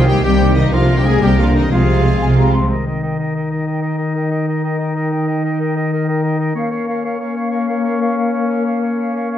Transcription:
Already playing: C2 C3 D#3 A#3 D#4 G#4
0.01 F3 F4 F5
0.08 G3 G4 G5
0.23 C2 C3 G3 G4 G5
0.41 A#3 D#4
0.55 D#3 D#4 D#5
0.72 C2 C3 D3 F3 F4 A#4 F5
0.89 A#3 D4
0.96 G3 G4 G5
1.04 G#3 G#4 G#5
1.20 C2 C3 G3 G4 G5
1.38 F3 A#3 D4 F4 F5
1.55 D#3 D#4 D#5
1.70 C2 C3 F3 G#3 C4 F4 G#4 F5
1.89 G#3 C4
2.21 C2 C3 G#5
2.37 G#3 C4 A#5
2.54 C6
2.69 D#3 D#4 A#4 D#5 G5
2.86 A#4 D#5 G5
3.03 A#4 D#5 G5
3.18 A#4 D#5 G5
3.35 A#4 D#5 G5
3.50 A#4 D#5 G5
3.66 A#4 D#5 G5
3.82 A#4 D#5 G5
3.98 A#4 D#5 G5
4.15 A#4 D#5 G5
4.31 A#4 D#5 G5
4.48 A#4 D#5 G5
4.64 A#4 D#5 G5
4.79 A#4 D#5 G5
4.96 A#4 D#5 G5
5.11 A#4 D#5 G5
5.27 A#4 D#5 G5
5.44 A#4 D#5 G5
5.60 A#4 D#5 G5
5.76 A#4 D#5 G5
5.92 A#4 D#5 G5
6.08 A#4 D#5 G5
6.23 A#4 D#5 G5
6.39 A#4 D#5 G5
6.55 A#3 C#4 A#4 C#5 F5
6.71 A#4 C#5 F5
6.87 A#4 C#5 F5
7.03 A#4 C#5 F5
7.19 A#4 C#5 F5
7.36 A#4 C#5 F5
7.50 A#4 C#5 F5
7.66 A#4 C#5 F5
7.82 A#4 C#5 F5
7.99 A#4 C#5 F5
8.16 A#4 C#5 F5
8.31 A#4 C#5 F5
8.48 A#4 C#5 F5
8.65 A#4 C#5 F5
8.82 A#4 C#5 F5
8.97 A#4 C#5 F5
9.14 A#4 C#5 F5
9.31 A#4 C#5 F5

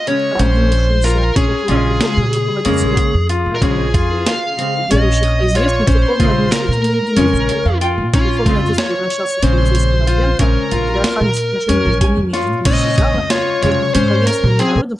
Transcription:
0.07 C#3 G#3 C#4 C#5, closed hi-hat
0.39 A#1 C#4 C5, closed hi-hat
0.72 closed hi-hat
1.04 F4 A#4, snare, closed hi-hat
1.36 A#1 C#4 G#4, kick, closed hi-hat
1.68 A#1 C#3 G#3 C#4 F4, closed hi-hat
2.01 snare, closed hi-hat
2.17 A#2
2.33 closed hi-hat
2.65 F2 C#3 G#3 A#3 C#4, closed hi-hat
2.82 A#1
2.97 kick, closed hi-hat
3.14 F2
3.29 F4, closed hi-hat
3.46 A#2
3.55 A#4
3.61 A#1 C#3 G#3 C4 C#4 G#4, kick, closed hi-hat
3.94 F2 F4, kick, closed hi-hat
4.26 F5, snare, closed hi-hat
4.58 C#3 G#3 C4, closed hi-hat
4.91 A#1 C#4 D#5, closed hi-hat
5.23 closed hi-hat
5.55 F4 C#5, closed hi-hat
5.87 A#1 C#4 C5, kick, closed hi-hat
6.20 A#1 C#3 G#3 C4 F4, kick, closed hi-hat
6.52 A#4, snare, closed hi-hat
6.68 A#2
6.84 closed hi-hat
7.16 F2 C#3 G#3 C#4, closed hi-hat
7.33 A#1
7.49 C#5, closed hi-hat
7.65 F2 F5
7.81 F4 G5, closed hi-hat
7.98 A#2
8.13 A#1 C#4 F4, kick, closed hi-hat
8.46 F2 C#3 G#3 C4 F4, kick, closed hi-hat
8.78 C#5, snare, closed hi-hat
9.10 closed hi-hat
9.42 A#1 C#3 G#3 C4 C#4 C5, closed hi-hat
9.75 closed hi-hat
10.07 F4, closed hi-hat
10.39 A#1 C#3 G#3 C4 C#4 A#4, kick, closed hi-hat
10.71 A#1 F4, closed hi-hat
11.04 snare, closed hi-hat
11.21 A#2
11.37 closed hi-hat
11.68 F2 C#4, closed hi-hat
11.85 A#1
12.01 G#5, kick, closed hi-hat
12.17 F2
12.33 F4 C#5, snare, closed hi-hat
12.50 A#2
12.65 A#2 C#3 G#3 C4 C#4 D#5, kick, closed hi-hat, crash
12.98 kick, closed hi-hat
13.14 F2
13.30 F4 C#5, snare, closed hi-hat
13.63 F2 C3 C#3 G#3 C#5, closed hi-hat
13.94 G#2 C#4 C5, closed hi-hat
14.27 A#4, closed hi-hat
14.44 A#2
14.59 C4 G#4, closed hi-hat
14.76 A#2

